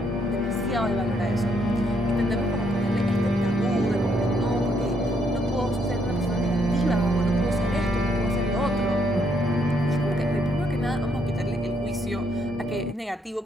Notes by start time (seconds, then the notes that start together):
Already playing: G1 A#2 D5
0.04 F3
0.12 G3
1.04 G#3
1.96 G3
3.75 tam-tam
6.02 F3
7.40 G3
8.30 G3
9.21 D3
12.84 G1 A#2 D5, tam-tam